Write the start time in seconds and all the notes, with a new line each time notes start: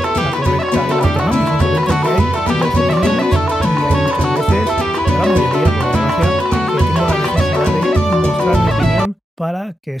0.02 A3 E4 G4 A4 B4, bodhran
0.11 bodhran
0.15 E3 G3 B3 E4 G4 B4, bodhran
0.24 bodhran
0.32 B3 E4 G4 B4, bodhran
0.42 B2 F#3 B3 D4 F#4 B4 C#5, bodhran
0.59 B3 D4 F#4 C#5 E5, bodhran
0.69 B2 F#3 B3, bodhran
0.73 B3 D4 F#4 B4 C#5, bodhran
0.89 A3 B3 D4 F#4 A4 C#5, bodhran
1.00 D3 G3 A3 D4 G4 B4
1.04 E4, bodhran
1.16 F#3 A3 D4 E4 F#4 A4, bodhran
1.26 A4, bodhran
1.31 A2 D3 E3 A3 D4 E4, bodhran
1.39 bodhran
1.47 A3 D4 E4, bodhran
1.53 bodhran
1.59 D3 A3 B3 C#4 F#4 C#5, bodhran
1.75 A3 B3 F#4 B4, bodhran
1.83 F#4 C#5, bodhran
1.88 D3 F#3 A3 B3 F#4, bodhran
2.02 A3 F#4 A4 B4, bodhran
2.07 A3 B3 A4
2.15 E3 G3 B3 B4, bodhran
2.20 B3 G4
2.31 A3 G4 A4, bodhran
2.35 E3 G3 B3 A4
2.41 bodhran
2.45 E2 B2 E3 G3 B3 G4 B4, bodhran
2.50 G4
2.54 bodhran
2.62 E3 G3 B3 G4 B4 C#5, bodhran
2.68 bodhran
2.74 B2 F#3 B3 C#4 D4 F#4 C#5, bodhran
2.89 D4 F#4 C#5 D5 E5, bodhran
2.94 B3 D4, bodhran
3.03 B2 F#3 B3 C#4 D4 F#4 C#5 E5, bodhran
3.07 C#5
3.18 B3 F#4 B4 C#5 E5, bodhran
3.23 B3 D4
3.32 D3 A3 D4 E4 A4 C#5, bodhran
3.47 A3 E4 A4 B4, bodhran
3.51 D4 A4, bodhran
3.60 A2 D3 B3 D4 E4 A4 B4 C#5, bodhran
3.65 B4, bodhran
3.77 E4 A4, bodhran
3.81 D4, bodhran
3.90 D3 F#3 B3 C#4 D4 A4 C#5, bodhran
3.95 C#5
4.06 B3 D4 A4, bodhran
4.11 B4, bodhran
4.19 D3 F#3 B3 D4 F#4 A4, bodhran
4.24 F#4
4.36 A3 B3 D4 A4 B4
4.40 A4
4.48 B3 E4 G4 B4, bodhran
4.52 B4
4.64 A3 E4 G4 A4 B4
4.69 A4, bodhran
4.77 E3 G3 B3 E4 G4 B4, bodhran
4.82 G4
4.87 bodhran
4.94 B3 E4 G4 B4, bodhran
4.98 B4, bodhran
5.05 B2 F#3 B3 D4 F#4 A4 B4 C#5, bodhran
5.09 B4
5.22 B3 C#4 D4 F#4 C#5 E5, bodhran
5.27 C#5, bodhran
5.35 B2 F#3 B3 D4 F#4 B4 C#5, bodhran
5.51 A3 B3 D4 F#4 A4 C#5, bodhran
5.65 D3 G3 A3 D4 E4 G4, bodhran
5.80 F#3 A3 D4 E4 F#4, bodhran
5.88 bodhran
5.93 A2 D3 E3 A3 D4 E4, bodhran
6.02 bodhran
6.09 A3 D4 E4, bodhran
6.16 bodhran
6.21 D3 A3 B3 C#4 F#4 C#5, bodhran
6.38 A3 B3 F#4 B4, bodhran
6.46 bodhran
6.50 D3 F#3 A3 B3 F#4, bodhran
6.66 A3 B3 F#4 A4, bodhran
6.77 E3 G3 B3 B4 C#5, bodhran
6.81 G4 B4
6.95 E3 G3 A3 B3 G4 A4 C#5, bodhran
7.03 bodhran
7.07 E2 B2 E3 G3 B3 G4 B4, bodhran
7.12 G4
7.17 bodhran
7.24 E3 G3 B3 G4 B4, bodhran
7.28 B4, bodhran
7.36 B2 F#3 B3 C#4 D4 F#4 C#5 E5, bodhran
7.40 C#5
7.53 A3 B3 D4 F#4 A4 C#5 E5, bodhran
7.61 B2 C#5, bodhran
7.65 F#3 B3 D4 F#4 B4 C#5, bodhran
7.81 B3 C#4 D4 F#4 C#5, bodhran
7.93 A3 D4 F#4 D5 E5, bodhran
7.97 D5
8.10 A3 D4 F#4 D5, bodhran
8.18 bodhran
8.24 D3 F#3 A3 D4 F#4 D5, bodhran
8.33 bodhran
8.38 A3 B3 D4 F#4 B4 D5, bodhran
8.46 bodhran
8.53 A1 A2 E3 A3 C#4 A4, bodhran
8.67 C#4 A4 C#5 E5, bodhran
8.72 A3 C#4
8.80 A1 E3 A3 E4 E5 F#5, bodhran
8.84 C#4 A4
8.98 A3 C#4 D4 A4 D5, bodhran